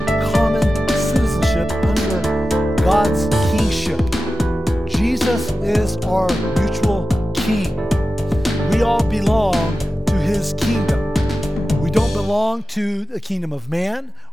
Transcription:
Already playing: G2 A3 D4 G4 A4 D5
0.07 G1 A3 D4 G4 A4 D5 E5, closed hi-hat
0.34 G1 A3 D4 G4 A4 D5, kick, closed hi-hat
0.62 G1, kick, closed hi-hat
0.75 A3 D4 G4 A4 D5, closed hi-hat
0.88 G1 D5, snare, closed hi-hat, tambourine
1.15 C2 A3 D4 G4 A4 D5, kick, closed hi-hat
1.42 D2 D3 A3 D4 E4 A4 D5 E5, kick, closed hi-hat
1.69 D2 A3 D4 E4 A4 D5, closed hi-hat
1.83 kick
1.96 D2, snare, closed hi-hat, tambourine
2.10 closed hi-hat
2.23 D2 A3 D4 E4 A4 D5, closed hi-hat
2.51 D2 A3 D4 E4 A4 C5, closed hi-hat
2.78 D2, kick, closed hi-hat
2.91 A3 D4 E4 A4 D5, closed hi-hat
3.05 D2, closed hi-hat, high tom
3.32 D2 A3 D4 E4 A4 D5, mid tom, open hi-hat
3.45 floor tom
3.58 E2 E3 E4 F#4 G4 B4, kick, closed hi-hat, crash
3.85 E2, closed hi-hat
3.99 kick
4.12 E2, snare, closed hi-hat
4.26 E4 F#4 G4 B4
4.39 E2 E4 F#4 G4 B4, kick, closed hi-hat
4.67 E2, kick, closed hi-hat
4.94 E2, kick, closed hi-hat
5.08 B3 G4
5.21 E2 A4, snare, closed hi-hat
5.34 D4 B4
5.47 G1 F#4 D5, closed hi-hat
5.61 G4 E5
5.74 A1 A2 E4 G4 A4 C5, kick, closed hi-hat
6.02 A1, closed hi-hat
6.29 A1, snare, closed hi-hat
6.43 E4 G4 A4 C5
6.55 A1 E4 G4 A4 C5, kick, closed hi-hat
6.83 A1, kick, closed hi-hat
7.10 A1, kick, closed hi-hat
7.37 A1, snare, closed hi-hat
7.64 F#1, closed hi-hat
7.77 E4 G4 A4 D5
7.91 G1 G2 D4 G4 A4 D5, kick, closed hi-hat
8.18 G1, closed hi-hat
8.32 kick
8.45 G1, snare, closed hi-hat
8.58 D4 G4 A4 D5
8.72 G1 D4 G4 A4 D5, kick, closed hi-hat
8.99 G1, kick, closed hi-hat
9.26 G1, kick, closed hi-hat
9.53 G1, snare, closed hi-hat
9.80 F#1, closed hi-hat
10.07 G1 G2 D4 G4 A4 D5, kick, closed hi-hat
10.34 G1, closed hi-hat
10.61 G1, snare, closed hi-hat, tambourine
10.74 D4 G4 A4 D5
10.88 G1 D4 G4 A4 D5, kick, closed hi-hat
11.16 G1, kick, snare, closed hi-hat
11.29 snare
11.43 G1, closed hi-hat
11.56 high tom
11.69 G1, closed hi-hat, mid tom
11.96 G1 G2 D4 G4 B4 D5, kick, crash

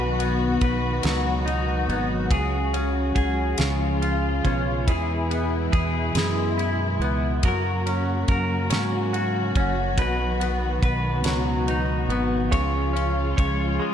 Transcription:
Already playing: B1 B2 D#3 F#3 B3 F#4 B4
0.19 B3, ride
0.61 B1 B4, kick, ride
1.03 C#2 F#3, snare, ride
1.46 D#4, ride
1.88 G#1 B3, ride
2.30 C#2 C#3 G#3 G#4, kick, ride
2.74 C#4, ride
3.15 C#2 G#4, kick, ride
3.58 C#2 C#3 F3 F4, snare, ride
4.02 F4, ride
4.44 B1 C#4, kick, ride
4.87 E2 B2 E3 E4 G#4, kick, ride
5.31 B3, ride
5.72 E2 G#4, kick, ride
6.15 F#2 G#3, snare, ride
6.58 E4, ride
6.99 C#2 B3, ride
7.42 F#2 C#3 F#3 A#3 F#4 A#4, kick, ride
7.86 C#4, ride
8.28 F#2 A#4, kick, ride
8.70 G#2 C#4, snare, ride
9.13 F#4, ride
9.55 F#1 C#4, kick, ride
9.96 B1 B2 D#3 B3 B4, kick, ride
10.40 B3, ride
10.82 B1 B4, kick, ride
11.23 C#2 F#3, snare, ride
11.68 D#4, ride
12.08 G#1 B3, ride
12.51 C#2 C#3 F3 G#3 F4 C#5, kick, ride
12.93 C#4, ride
13.37 C#2 C#5, kick, ride
13.80 G#3

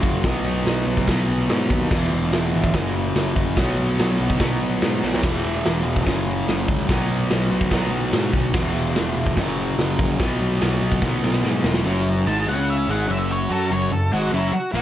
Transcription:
Already playing: F#2 C#3 F#3
0.03 F#1, kick
0.23 B1 B2 F#3, kick, snare, open hi-hat
0.28 B3
0.45 B1
0.65 B1, snare, open hi-hat, tambourine
0.86 B1
0.97 kick
1.07 B1 B2 F#3 B3, kick, snare, open hi-hat
1.28 B1
1.49 G#2, snare, open hi-hat, tambourine
1.70 D#2, kick
1.91 E1 E2 B2, kick, snare, crash
1.95 E3
2.12 E1
2.32 E1, snare, open hi-hat, tambourine
2.54 G#1
2.64 kick
2.74 F#1 F#2 C#3 F#3, kick, snare, open hi-hat
3.15 F#1, snare, open hi-hat, tambourine
3.36 F#1, kick
3.56 B1 B2 F#3 B3, kick, snare, open hi-hat
3.78 B1
3.98 B1, snare, open hi-hat, tambourine
4.20 B1
4.30 kick
4.39 B1 B2 F#3 B3, kick, snare, open hi-hat
4.62 B1
4.82 G#2, snare, open hi-hat, tambourine
5.03 B1, snare
5.14 snare
5.23 E1 E2 B2 E3, kick, snare, crash
5.44 E1
5.65 E1, snare, open hi-hat, tambourine
5.85 E1
5.96 kick
6.06 F#1 F#2 C#3 F#3, kick, snare, open hi-hat
6.47 F#1, snare, open hi-hat, tambourine
6.68 C#2, kick
6.88 B1 B2 F#3 B3, kick, snare, open hi-hat
7.11 B1
7.30 B1, snare, open hi-hat, tambourine
7.51 B1
7.61 kick
7.71 B1 B2 F#3 B3, kick, snare, open hi-hat
7.91 B1
8.12 G#2, snare, open hi-hat, tambourine
8.33 B1, kick
8.54 E1 E2 B2 E3, kick, snare, crash
8.75 E1
8.95 E1, snare, open hi-hat, tambourine
9.16 E1
9.26 kick
9.37 F#1 F#2 C#3, kick, snare, open hi-hat
9.41 F#3
9.78 F#1, snare, open hi-hat, tambourine
9.99 A#1, kick
10.20 B1 B2 F#3 B3, kick, snare, open hi-hat
10.41 B1
10.61 B1, snare, open hi-hat, tambourine
10.82 B1
10.92 kick
11.02 B1 B2 F#3, kick, snare
11.07 B3
11.23 B1, snare
11.33 snare
11.43 G#2, snare, tambourine
11.64 E1, snare
11.74 snare
11.85 F#1 F#2 F#3
12.26 G#1 G#2 G#3 A5
12.47 C#2 C#3 C#4 F#5
12.70 E5
12.88 G#1 G#2 G#3 F#5
13.07 F#1 F#2 F#3 E5
13.32 C#5
13.49 F#2 F#3 F#4 A4
13.70 F#1 F#2 F#3 C#5
13.91 F#1 F#2 A4
14.12 G#1 G#2 G#3 F#4
14.32 F#1 F#2 F#3 E4
14.53 F#4, muted distorted electric guitar stroke, muted picked electric bass stroke
14.72 A#1 A#2 A#3 F#4

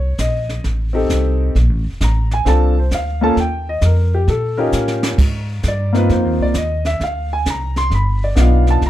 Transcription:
Already playing: C2 C#5
0.18 A#1 D#5, kick, snare, hi-hat pedal
0.49 snare
0.64 A1, brush sweep, kick, snare
0.93 C4 D#4 G4 A4
1.09 C2, kick, snare, hi-hat pedal
1.55 A#1, brush sweep, kick, snare
1.69 A1
1.84 F1
2.01 A1 A#5, kick, snare, hi-hat pedal
2.31 G#5, snare
2.45 C2 C4 D4 F4 A4 A5, brush sweep, kick, snare
2.79 C5
2.91 D2 F5, kick, snare, hi-hat pedal
3.21 A#3 C#4 F4 A4 A5
3.36 D#2 G5, brush sweep, kick, snare
3.69 D#5
3.81 F2 A#4, kick, snare, hi-hat pedal
4.14 G4
4.27 A#2 A4, brush sweep, kick, snare
4.58 C#4 D#4 F4 G4 A#4
4.72 A2, snare, hi-hat pedal
4.88 snare
5.03 snare
5.18 G#2, brush sweep, kick, snare, crash
5.63 G2, kick, snare, hi-hat pedal
5.68 D5
5.93 A#3 C4 D#4 F4, snare
5.97 B4
6.09 F2 C5, brush sweep, kick, snare
6.25 D#2
6.39 C2 D5
6.54 D#2 D#5, kick, snare, hi-hat pedal
6.85 E5, snare
7.00 D2 F5, brush sweep, kick, snare
7.33 G#5
7.46 C2, kick, snare, hi-hat pedal
7.50 A#5
7.76 C6, snare
7.90 G1 B5, brush sweep, kick, snare
8.24 D5
8.35 B1 B3 D4 D#4 F4, kick, snare, hi-hat pedal
8.40 F5
8.67 A5, snare
8.81 C2, brush sweep, kick, snare
8.86 A#5

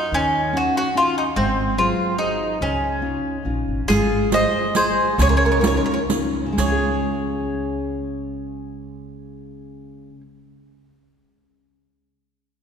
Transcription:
Already playing: D#4
0.12 D#2 D#3 C#4
0.53 C#4 D#4 F#4
0.77 F#4
0.95 C#4 D#4 F4 F#4
1.18 D#4
1.36 G#1 G#3 C4
1.77 F#3 F4 G#4 C5
2.18 D#4 F#4 G#4 C5
2.61 C#2 C#3 C#4
3.01 C#4 D#4 F4
3.45 A#1 C#4 D#4 F4
3.68 G#1
3.88 G#1 G#3 F4 G#4, riq
4.31 F4 G#4 C5 D#5, riq
4.75 F4 G#4 C5, riq
5.18 C#2 C#3 G#4 C#5, riq
5.29 A#4 C#5
5.37 A#4 C#5
5.45 A#4 C#5
5.52 A#4 C#5
5.60 C#4 D#4 F4 A#4 C#5
5.64 A#4 C#5, riq
5.75 A#4 C#5
5.84 A#4 C#5
5.92 A#4 C#5
6.09 C#4 D#4 F4, riq
6.46 C#3
6.52 G#3
6.58 C#2 C#4 G#4 C#5, riq
6.66 F4
6.72 G#4

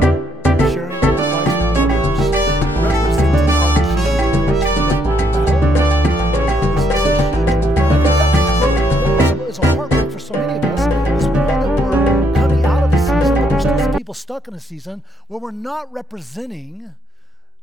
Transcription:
0.02 E2 D4 E4 G4, cowbell, high conga, high timbale, claves, maracas
0.45 E2 D4 E4 G4, cowbell, high conga, high timbale, claves, maracas
0.59 A1 E4 G4 A4, cowbell, high conga, high timbale, claves, maracas
0.90 E4 G4 C#5
1.02 A1 E4 G4 A4, cowbell, high conga, high timbale, claves, maracas
1.17 D3 D4 F4 A4 D5, high conga, low agogo, maracas
1.31 high conga, low agogo, maracas
1.46 F3 F4 A4 D5, high conga, low agogo, claves, maracas
1.60 A1, low agogo, maracas
1.75 C#3 C#4 E4 G4 C#5, high conga, low agogo, maracas
1.89 E3 E4 G4 C#5, high conga, low agogo, claves
2.04 E1, high conga, maracas
2.18 G3 G4 A#4 E5, high conga, low agogo, maracas
2.32 G4 A#4 D5, high conga, low agogo, claves, maracas
2.47 D3 D4 D5, high conga
2.61 A#3 D4 G4, high conga, low agogo, maracas
2.75 A1 E3 E4 G4, high conga, maracas
2.90 C#4 E4 A4, high conga, low conga, low agogo, claves, maracas
3.04 E3 E4 G4, high conga
3.18 D2 E4 G4 C#5, high conga, low timbale, low agogo, claves, maracas
3.33 D3 D4 D5, high conga, maracas
3.47 D3 D4 F4 A4 D5, low agogo, maracas
3.61 high conga, low agogo, maracas
3.76 F3 F4 A4 D5, high conga, low agogo, claves, maracas
3.90 A1 E4 G4 C#5, low agogo, maracas
4.04 C#3 C#4 C#5, high conga, low agogo, maracas
4.19 E3 E4 G4 C#5, high conga, low agogo, claves, maracas
4.33 E1, high conga, low timbale, maracas
4.47 G3 G4 A#4 E5, high conga, low agogo, maracas
4.62 G4 A#4 D5, high conga, low agogo, claves, maracas
4.76 D3 D4 D5, high conga, maracas
4.90 G4, high conga, low agogo, maracas
5.04 A1 E3 C#4 E4 G4 A4, high conga, maracas
5.19 high conga, low conga, low agogo, claves, maracas
5.33 E3 E4 G4, high conga, maracas
5.47 D2 E4 G4 C#5, high conga, low timbale, low agogo, claves, maracas
5.62 D3 D4 D5, high conga, maracas
5.75 D3 D4 F4 A4 D5, cowbell, low agogo, maracas
5.90 high conga, low agogo, maracas
6.05 F3 F4 A4 D5, cowbell, high conga, low agogo, claves, maracas
6.19 A1, cowbell, low agogo, maracas
6.33 C#3 C#4 E4 G4 C#5, cowbell, high conga, low agogo, maracas
6.47 E3 E4 G4 C#5, cowbell, high conga, low agogo, claves, maracas
6.62 E1, cowbell, high conga, low timbale, maracas
6.76 G3 G4 A#4 E5, high conga, low agogo, maracas
6.90 G4 A#4 D5, cowbell, high conga, low agogo, claves, maracas
7.05 D3 D4 D5, high conga, maracas
7.19 G4, cowbell, high conga, low agogo, maracas
7.33 A1 E3 E4 G4, cowbell, high conga, maracas
7.47 cowbell, high conga, low conga, low agogo, claves, maracas
7.62 E3 E4 G4, high conga, maracas
7.76 D2 E4 G4 C#5, cowbell, high conga, low timbale, low agogo, claves, maracas
7.90 D3 D4 D5, cowbell, high conga, maracas
8.05 D3 D4 F4 A4 D5, cowbell, high conga, low agogo, maracas
8.20 high conga, low agogo, maracas
8.33 F3 F4 A4 D5, cowbell, high conga, low agogo, claves, maracas
8.47 A1, cowbell, low agogo, maracas
8.62 C#3 C#4 E4 G4 C#5, cowbell, high conga, low agogo, maracas
8.76 E3 E4 G4 C#5, cowbell, high conga, low agogo, claves, maracas
8.90 E1, cowbell, high conga, maracas
9.05 G3 G4 A#4, high conga, low agogo, maracas
9.19 E2 D4 E4 G4 A#4, cowbell, high conga, high timbale, claves, maracas
9.62 E2 D4 E4 G4 A#4, cowbell, high conga, high timbale, claves, maracas
9.91 A1 E4 G4 A4 C#5, cowbell, high conga, high timbale, claves, maracas
10.34 D3 D4 D5, cowbell, high conga, low agogo
10.49 high conga, low agogo
10.62 F3 F4 A4, cowbell, high conga, low agogo, claves
10.77 A1 D4, cowbell, low agogo
10.91 C#3 C#4 C#5, cowbell, high conga, low agogo
11.05 E3 C#4 E4 G4, cowbell, high conga, low agogo, claves
11.19 E1 C#4, cowbell, high conga, low timbale
11.34 D3 C#4 D4 D5, high conga, low agogo
11.48 C4, cowbell, high conga, low agogo, claves
11.64 G3 D4 G4 A#4, high conga
11.77 C4, cowbell, high conga, low agogo
11.92 A1 C#3 G3 C#4 C#5, cowbell, high conga
12.06 cowbell, high conga, low conga, low agogo, claves
12.22 E3 E4 G4, high conga
12.35 D2 E3 E4 G4, cowbell, high conga, low timbale, low agogo, claves
12.50 cowbell, high conga
12.64 D3 D4 D5, cowbell, high conga, low agogo
12.78 high conga, low agogo
12.92 F3 F4 A4, cowbell, high conga, low agogo, claves
13.06 A1 D4, cowbell, low agogo
13.21 C#3 C#4 C#5, cowbell, high conga, low agogo
13.35 E3 C#4 E4 G4, cowbell, high conga, low agogo, claves
13.50 E1 C#4, cowbell, high conga, low timbale
13.64 D3 C#4 D4 D5, high conga, low agogo
13.78 C4, cowbell, high conga, low agogo, claves
13.93 G3 D4 G4 A#4, high conga

